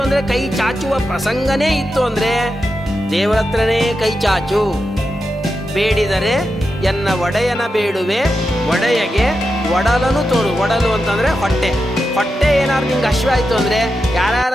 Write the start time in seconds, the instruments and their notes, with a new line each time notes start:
Already playing: clean electric guitar G3 B4
0.04 fingered electric bass G1, clean electric guitar G2 G4, kick, closed hi-hat
0.28 fingered electric bass B1, clean electric guitar D4 F#4, kick, closed hi-hat
0.52 clean electric guitar D4 F#4 B4, snare, closed hi-hat
0.76 clean electric guitar G3 A4, closed hi-hat
0.99 fingered electric bass G1, clean electric guitar D4 G4, kick, closed hi-hat
1.22 clean electric guitar D3 B4, closed hi-hat
1.45 fingered electric bass G2, kick, closed hi-hat
1.69 fingered electric bass G1, clean electric guitar G2 C5 F#5, kick, closed hi-hat
1.92 fingered electric bass G1, clean electric guitar B4 E5, closed hi-hat
2.16 clean electric guitar G4 B4 G5, snare, closed hi-hat
2.39 clean electric guitar G3 E5, closed hi-hat
2.63 fingered electric bass G1, clean electric guitar E4 E5, kick, snare, closed hi-hat
2.86 clean electric guitar G2 D5, fingered electric bass G2, kick, snare, closed hi-hat
3.09 clean electric guitar B4, closed hi-hat
3.33 fingered electric bass G1, clean electric guitar G2 G4 A5, kick, closed hi-hat
3.57 fingered electric bass G1, clean electric guitar D4 G5, kick, closed hi-hat
3.80 clean electric guitar G4 C5 A5, snare, closed hi-hat
4.03 clean electric guitar G3 B4 G5, closed hi-hat
4.26 fingered electric bass G1, clean electric guitar C4 A4 G5, kick, closed hi-hat
4.50 clean electric guitar G2 C5, closed hi-hat
4.73 fingered electric bass G2, kick, closed hi-hat
4.97 fingered electric bass G1, clean electric guitar G2 C5 E5, kick, closed hi-hat
5.21 fingered electric bass G1, clean electric guitar D4 D5, closed hi-hat
5.44 clean electric guitar G4 E5, snare, closed hi-hat
5.68 clean electric guitar G3 D5, closed hi-hat
5.91 fingered electric bass G1, clean electric guitar C4 E5, kick, closed hi-hat
6.14 fingered electric bass A1, clean electric guitar G2 C5 D5, kick, closed hi-hat
6.38 clean electric guitar A4 B4, closed hi-hat
6.61 fingered electric bass G1, clean electric guitar G2 G4 A4, kick, closed hi-hat
6.85 fingered electric bass G1, clean electric guitar D4, kick, closed hi-hat
7.08 clean electric guitar D4 C5, snare, closed hi-hat
7.31 clean electric guitar G3 B4, snare, closed hi-hat
7.55 clean electric guitar C4 A4
7.79 clean electric guitar G2 C5
8.24 fingered electric bass A1, overdriven electric guitar A2 E3 A3 C4 E4, clean electric guitar G4 C5, kick, crash
8.47 fingered electric bass A1, overdriven electric guitar A3 C4 E4, clean electric guitar A4 B4, kick, ride
8.71 clean electric guitar B4 D5, snare, ride
8.94 overdriven electric guitar A3 C4 E4, clean electric guitar D5 E5, ride
9.18 fingered electric bass C2, overdriven electric guitar A2 E3 A3 C4 E4, clean electric guitar F#5, kick, ride
9.40 overdriven electric guitar A3 C4 E4, clean electric guitar C5 F#5, ride
9.64 overdriven electric guitar E3 A3 C4 E4, clean electric guitar E5, snare, ride
9.86 fingered electric bass A1, overdriven electric guitar A2 E3 A3 C4 E4, clean electric guitar B4 F#5, kick, ride
10.10 fingered electric bass A1, overdriven electric guitar A3 C4 E4, clean electric guitar C5, kick, snare, ride
10.33 clean electric guitar B4 G5, snare, ride
10.56 overdriven electric guitar A3 C4 E4, ride
10.80 fingered electric bass A1, overdriven electric guitar A2 E3 A3 C4 E4, clean electric guitar C5, kick, ride
11.03 overdriven electric guitar A3 C4 E4, clean electric guitar C5, snare, ride
11.26 fingered electric bass F#2, overdriven electric guitar E3 A3 C4 E4, kick, ride
11.49 fingered electric bass B1, overdriven electric guitar B2 F#3 B3 D4 F#4, clean electric guitar F#4 B4, kick, crash
11.71 fingered electric bass B1, overdriven electric guitar B3 D4 F#4, clean electric guitar A4, kick, snare, ride
11.96 clean electric guitar B4 C5, snare, ride
12.19 overdriven electric guitar B3 D4 F#4, clean electric guitar D5, ride
12.41 fingered electric bass D2, overdriven electric guitar B2 F#3 B3 D4 F#4, clean electric guitar E5, kick, snare, ride
12.64 overdriven electric guitar B3 D4 F#4, clean electric guitar B4, ride
12.88 overdriven electric guitar F#3 B3 D4 F#4, clean electric guitar D5, snare, ride
13.11 fingered electric bass B1, overdriven electric guitar B2 F#3 B3 D4 F#4, clean electric guitar A4 E5, kick, ride
13.29 clean electric guitar C5
13.35 fingered electric bass B1, overdriven electric guitar B3 D4 F#4, clean electric guitar B4, kick, snare, ride
13.58 clean electric guitar A4 F#5, snare, ride
13.81 overdriven electric guitar B3 D4 F#4, ride
14.03 fingered electric bass B1, overdriven electric guitar B2 F#3 B3 D4 F#4, clean electric guitar B4, kick, ride
14.27 overdriven electric guitar B3 D4 F#4, clean electric guitar B4, ride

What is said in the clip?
ಅಂದರೆ ಕೈ ಚಾಚುವ ಪ್ರಸಂಗನೇ ಇತ್ತು ಅಂದರೆ ದೇವರತ್ರನೇ ಕೈ ಚಾಚು. ಬೇಡಿದರೆ ಎನ್ನ ಒಡೆಯನ ಬೇಡುವೆ, ಒಡೆಯಗೆ ಒಡಲನು ತೋರು, ಒಡಲು ಅಂತಂದರೆ ಹೊಟ್ಟೆ. ಹೊಟ್ಟೆ ಏನಾದ್ರು ನಿಂಗೆ ಹಸಿವಾಯಿತು ಅಂದರೆ ಯಾರ್ಯಾರ